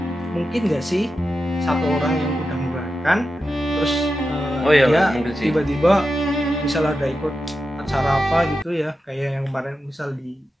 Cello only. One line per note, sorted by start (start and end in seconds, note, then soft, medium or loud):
0.07 0.77 A3 medium
1.17 3.00 C4 loud
3.45 4.19 D4 medium
4.18 4.92 C4 medium
4.91 5.28 A#3 medium
5.29 5.63 A3 medium
5.65 7.47 D4 medium
7.88 8.62 G4 medium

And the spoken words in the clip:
mungkin nggak sih satu orang yang udah menularkan terus eh, Oh iya, dia tiba-tiba misal ada ikut acara apa gitu ya kayak yang kemarin misal di